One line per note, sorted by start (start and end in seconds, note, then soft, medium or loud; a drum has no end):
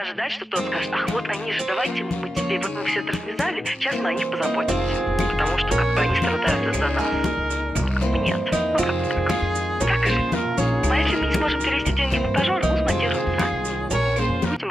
0.56 1.07 F2 medium
0.56 1.07 C3 medium
0.56 1.07 D#3 medium
0.56 1.07 G#3 medium
0.56 1.06 C4 medium
0.56 1.07 C4 medium
0.56 1.08 F4 medium
0.56 high conga soft
0.56 long guiro medium
0.56 maracas medium
0.83 high conga soft
0.83 maracas soft
1.07 1.59 D#3 soft
1.07 1.59 G#3 soft
1.07 1.59 C4 soft
1.07 1.58 F4 medium
1.07 1.59 F4 medium
1.07 high conga medium
1.07 short guiro medium
1.07 claves medium
1.07 maracas soft
1.33 high conga soft
1.33 short guiro medium
1.33 maracas medium
1.59 1.84 C4 medium
1.59 muted steel-string acoustic guitar stroke medium
1.59 high conga soft
1.59 long guiro medium
1.59 maracas medium
1.85 2.11 F3 medium
1.85 2.10 A#3 medium
1.85 2.11 C#4 medium
1.85 2.35 F4 medium
1.85 2.10 F4 medium
1.85 2.10 C5 medium
1.85 high conga soft
1.85 claves medium
1.85 maracas soft
2.11 2.36 A#3 soft
2.11 2.37 C#4 soft
2.11 2.36 F4 medium
2.11 2.36 C5 soft
2.11 high conga medium
2.11 short guiro medium
2.11 maracas soft
2.36 2.63 F3 soft
2.36 2.63 A#3 medium
2.36 2.62 C#4 medium
2.36 2.62 F4 medium
2.36 2.62 C5 medium
2.36 2.87 C#5 medium
2.36 high conga medium
2.36 short guiro medium
2.36 maracas medium
2.62 3.13 C#3 medium
2.62 3.14 G#3 medium
2.62 3.14 C#4 medium
2.62 3.14 D#4 medium
2.62 3.14 G#4 medium
2.62 high conga soft
2.62 long guiro medium
2.62 claves medium
2.62 maracas medium
2.88 3.38 G#4 medium
2.88 high conga soft
2.88 maracas soft
3.13 3.65 G#3 soft
3.13 3.65 C#4 soft
3.13 3.66 D#4 medium
3.13 3.66 G#4 medium
3.13 high conga medium
3.13 short guiro medium
3.13 maracas soft
3.39 high conga medium
3.39 short guiro medium
3.39 maracas medium
3.65 muted steel-string acoustic guitar stroke medium
3.65 high conga soft
3.65 long guiro medium
3.65 claves medium
3.65 maracas medium
3.91 4.17 E3 medium
3.91 4.17 A#3 medium
3.91 4.17 C4 medium
3.91 4.16 E4 medium
3.91 4.41 C5 medium
3.91 high conga soft
3.91 maracas soft
4.17 4.42 E3 soft
4.17 4.43 A#3 medium
4.17 4.43 C4 medium
4.17 4.42 E4 medium
4.17 high conga soft
4.17 short guiro medium
4.17 maracas soft
4.42 4.68 E3 medium
4.42 4.68 A#3 medium
4.42 4.68 C4 medium
4.42 4.68 D#4 medium
4.42 4.68 E4 medium
4.42 high conga soft
4.42 short guiro medium
4.42 claves medium
4.42 maracas medium
4.68 4.93 F1 loud
4.68 5.19 C3 medium
4.68 5.18 D#3 medium
4.68 5.19 G#3 medium
4.68 5.18 C4 medium
4.68 5.19 C4 medium
4.68 5.67 F4 medium
4.68 5.20 F4 medium
4.68 5.73 G#4 loud
4.68 high bongo medium
4.68 high conga soft
4.68 long guiro medium
4.68 maracas medium
4.93 high conga soft
4.93 maracas soft
5.07 5.31 F1 medium
5.19 5.70 D#3 soft
5.19 5.70 G#3 medium
5.19 5.71 C4 medium
5.19 5.70 F4 medium
5.19 5.71 F4 medium
5.19 high bongo medium
5.19 high conga medium
5.19 short guiro medium
5.19 claves medium
5.19 maracas soft
5.33 5.69 F1 medium
5.44 high bongo soft
5.44 high conga soft
5.44 short guiro medium
5.44 maracas medium
5.70 6.08 A#1 medium
5.70 5.96 C#4 medium
5.70 5.97 A#4 medium
5.70 5.99 C#5 loud
5.70 muted steel-string acoustic guitar stroke medium
5.70 high bongo medium
5.70 high conga soft
5.70 long guiro medium
5.70 maracas medium
5.96 6.21 A#3 medium
5.96 6.21 C#4 medium
5.96 6.46 F4 medium
5.96 6.22 F4 medium
5.96 6.23 G#4 medium
5.96 6.22 C5 medium
5.96 6.26 C5 medium
5.96 high bongo soft
5.96 high conga soft
5.96 claves medium
5.96 maracas soft
6.10 6.34 F2 medium
6.22 6.47 A#3 soft
6.22 6.47 C#4 soft
6.22 6.47 F4 medium
6.22 6.49 F4 medium
6.22 6.51 A#4 medium
6.22 6.46 C5 medium
6.22 high bongo soft
6.22 low bongo medium
6.22 high conga medium
6.22 short guiro medium
6.22 maracas soft
6.47 6.72 G#2 medium
6.47 6.73 A#3 medium
6.47 6.73 C#4 medium
6.47 6.99 D#4 medium
6.47 6.73 F4 medium
6.47 7.02 G#4 medium
6.47 6.72 C5 medium
6.47 6.98 C#5 medium
6.47 high bongo soft
6.47 high conga medium
6.47 short guiro medium
6.47 maracas medium
6.73 6.98 C#2 loud
6.73 7.24 C#3 medium
6.73 7.24 G#3 medium
6.73 7.24 C#4 medium
6.73 7.24 D#4 medium
6.73 7.24 G#4 medium
6.73 high bongo medium
6.73 high conga soft
6.73 long guiro medium
6.73 claves medium
6.73 maracas medium
6.99 7.77 D#4 medium
6.99 7.49 G#4 medium
6.99 8.02 A#4 loud
6.99 high conga soft
6.99 maracas soft
7.12 7.37 C#2 medium
7.24 7.75 G#3 medium
7.24 7.75 C#4 medium
7.24 7.75 D#4 medium
7.24 7.76 G#4 medium
7.24 high bongo medium
7.24 high conga loud
7.24 short guiro medium
7.24 maracas soft
7.37 7.74 C#2 medium
7.50 high bongo soft
7.50 high conga soft
7.50 short guiro medium
7.50 maracas medium
7.75 8.12 C2 loud
7.75 muted steel-string acoustic guitar stroke medium
7.75 high bongo medium
7.75 high conga soft
7.75 low conga medium
7.75 long guiro medium
7.75 claves medium
7.75 maracas medium
8.01 8.25 E3 medium
8.01 8.26 A#3 medium
8.01 8.26 C4 medium
8.01 8.26 E4 medium
8.01 8.51 C5 medium
8.01 high bongo soft
8.01 high conga soft
8.01 maracas soft
8.14 8.38 G2 medium
8.26 8.51 E3 medium
8.26 8.52 A#3 medium
8.26 8.52 C4 medium
8.26 8.52 E4 medium
8.26 high bongo soft
8.26 low bongo medium
8.26 high conga medium
8.26 short guiro medium
8.26 maracas soft
8.52 8.77 E2 medium
8.52 8.78 E3 medium
8.52 8.78 A#3 medium
8.52 8.78 C4 medium
8.52 8.78 D#4 medium
8.52 8.77 E4 medium
8.52 high bongo soft
8.52 high conga medium
8.52 short guiro medium
8.52 claves medium
8.52 maracas medium
8.78 9.02 F2 loud
8.78 9.28 C3 medium
8.78 9.28 D#3 medium
8.78 9.28 G#3 medium
8.78 9.28 C4 medium
8.78 9.29 C4 medium
8.78 9.77 F4 medium
8.78 9.29 F4 medium
8.78 9.83 G#4 loud
8.78 high bongo medium
8.78 high conga soft
8.78 long guiro medium
8.78 maracas medium
9.04 high conga soft
9.04 maracas soft
9.16 9.41 F2 medium
9.29 9.80 D#3 soft
9.29 9.80 G#3 medium
9.29 9.80 C4 medium
9.29 9.79 F4 medium
9.29 9.80 F4 medium
9.29 high bongo medium
9.29 high conga medium
9.29 short guiro medium
9.29 claves medium
9.29 maracas soft
9.42 9.79 F2 medium
9.55 high bongo soft
9.55 high conga soft
9.55 short guiro medium
9.55 maracas medium
9.80 10.17 A#1 loud
9.80 10.05 C#4 medium
9.80 10.07 A#4 medium
9.80 10.10 C#5 loud
9.80 muted steel-string acoustic guitar stroke medium
9.80 high bongo medium
9.80 high conga soft
9.80 long guiro medium
9.80 maracas medium
10.06 10.31 A#3 medium
10.06 10.32 C#4 medium
10.06 10.56 F4 medium
10.06 10.32 F4 medium
10.06 10.32 G#4 medium
10.06 10.31 C5 medium
10.06 10.35 C5 loud
10.06 high bongo soft
10.06 high conga soft
10.06 claves medium
10.06 maracas soft
10.19 10.43 F2 medium
10.32 10.57 A#3 medium
10.32 10.57 C#4 medium
10.32 10.59 F4 medium
10.32 10.57 F4 medium
10.32 10.61 A#4 medium
10.32 10.56 C5 medium
10.32 high bongo soft
10.32 low bongo medium
10.32 high conga medium
10.32 short guiro medium
10.32 maracas soft
10.57 10.82 A#1 medium
10.57 10.83 A#3 medium
10.57 10.83 C#4 medium
10.57 11.09 D#4 medium
10.57 10.82 F4 medium
10.57 11.12 G#4 loud
10.57 10.82 C5 medium
10.57 11.07 C#5 medium
10.57 high bongo soft
10.57 high conga medium
10.57 short guiro medium
10.57 maracas medium
10.83 11.08 C#2 loud
10.83 11.33 C#3 medium
10.83 11.34 G#3 medium
10.83 11.34 C#4 medium
10.83 11.34 D#4 medium
10.83 11.34 G#4 medium
10.83 high bongo medium
10.83 high conga soft
10.83 long guiro medium
10.83 claves medium
10.83 maracas medium
11.08 11.86 D#4 medium
11.08 11.58 G#4 medium
11.08 12.12 A#4 medium
11.08 high conga soft
11.08 maracas soft
11.21 11.46 C#2 medium
11.34 11.85 G#3 soft
11.34 11.85 C#4 medium
11.34 11.85 D#4 medium
11.34 11.85 G#4 soft
11.34 high bongo medium
11.34 high conga loud
11.34 short guiro medium
11.34 maracas soft
11.47 11.84 C#2 medium
11.60 high bongo soft
11.60 high conga soft
11.60 short guiro medium
11.60 maracas medium
11.85 12.22 C2 medium
11.85 muted steel-string acoustic guitar stroke medium
11.85 high bongo medium
11.85 high conga soft
11.85 low conga medium
11.85 long guiro medium
11.85 claves medium
11.85 maracas medium
12.11 12.35 E3 medium
12.11 12.36 A#3 medium
12.11 12.36 C4 medium
12.11 12.36 E4 medium
12.11 12.61 C5 medium
12.11 high bongo soft
12.11 high conga soft
12.11 low conga medium
12.11 maracas soft
12.24 12.48 G2 medium
12.37 12.61 E3 medium
12.37 12.62 A#3 medium
12.37 12.62 C4 soft
12.37 12.61 E4 medium
12.37 high bongo soft
12.37 low bongo medium
12.37 high conga medium
12.37 short guiro medium
12.37 maracas soft
12.62 12.87 C2 medium
12.62 12.88 E3 medium
12.62 12.88 A#3 medium
12.62 12.87 C4 medium
12.62 12.88 D#4 medium
12.62 12.87 E4 medium
12.62 high bongo soft
12.62 high conga medium
12.62 short guiro medium
12.62 claves medium
12.62 maracas medium
12.88 13.12 F2 loud
12.88 13.39 C3 medium
12.88 13.39 D#3 medium
12.88 13.39 G#3 medium
12.88 13.38 C4 medium
12.88 13.39 C4 medium
12.88 13.87 F4 medium
12.88 13.39 F4 medium
12.88 13.87 G#4 loud
12.88 high bongo medium
12.88 high conga soft
12.88 long guiro medium
12.88 maracas medium
13.14 high conga soft
13.14 maracas soft
13.27 13.51 F2 medium
13.39 13.90 D#3 soft
13.39 13.90 G#3 medium
13.39 13.90 C4 soft
13.39 13.89 F4 medium
13.39 13.91 F4 medium
13.39 high bongo medium
13.39 high conga loud
13.39 short guiro medium
13.39 claves medium
13.39 maracas soft
13.52 13.89 C2 medium
13.65 high bongo soft
13.65 high conga soft
13.65 short guiro medium
13.65 maracas medium
13.90 14.27 A#1 medium
13.90 14.16 C#4 medium
13.90 14.18 A#4 medium
13.90 14.21 C#5 loud
13.90 muted steel-string acoustic guitar stroke medium
13.90 high bongo medium
13.90 high conga soft
13.90 long guiro medium
13.90 maracas medium
14.16 14.41 A#3 medium
14.16 14.42 C#4 medium
14.16 14.57 F4 medium
14.16 14.42 F4 medium
14.16 14.45 G#4 medium
14.16 14.41 C5 medium
14.16 14.46 C5 loud
14.16 high bongo soft
14.16 high conga soft
14.16 claves medium
14.16 maracas soft
14.29 14.53 F2 medium
14.42 14.57 A#3 medium
14.42 14.57 C#4 medium
14.42 14.57 F4 medium
14.42 14.57 A#4 medium
14.42 14.57 C5 medium
14.42 high bongo soft
14.42 low bongo medium
14.42 high conga medium
14.42 short guiro medium
14.42 maracas soft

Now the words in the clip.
ожидать, что кто-то скажет, ах, вот они же, давайте мы теперь, вот мы все это развязали, сейчас мы о них позаботимся. Потому что как бы они страдают из-за нас. Ну, как бы нет. Вот как бы так. Так и живем. А если мы не сможем перевести деньги монтажеру, ну, смонтируем сами. Будем